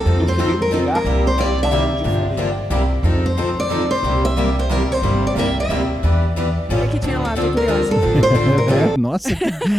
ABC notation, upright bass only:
X:1
M:3/4
L:1/8
Q:"Swing" 1/4=181
K:Cmix
V:1 name="Upright bass" clef=bass
F,,6 | C,,6 | G,,,4 C,,2 | F,,6 |
C,,6 | G,,,2 C,,2 D,,2 | E,,4 A,,,2 | D,,6 |
A,,,6 |]